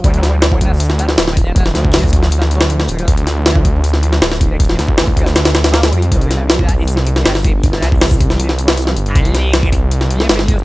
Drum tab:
HH |xxx-x-x-x-x-x-x-|x-x-o-x-x-x-x-xx|xxx-x-x-x-x-x-x-|x-x-o-x-xxxxxxxx|
SD |--o-o----o-ooo--|-oo-o--o-o-o-o--|--o-o----o-ooo--|-oo-o--ooooooo--|
BD |o----oo-------o-|o--o-oo---------|o----oo-------o-|o--o-oo---------|

HH |xxx-x-x-x-x-x-x-|x-x-o-x-x-x-x-xx|xxx-x-x-x-x-x-x-|
SD |--o-o----o-ooo--|-oo-o--o-o-o-o--|--o-o----o-ooo--|
BD |o----oo-------o-|o--o-oo---------|o----oo-------o-|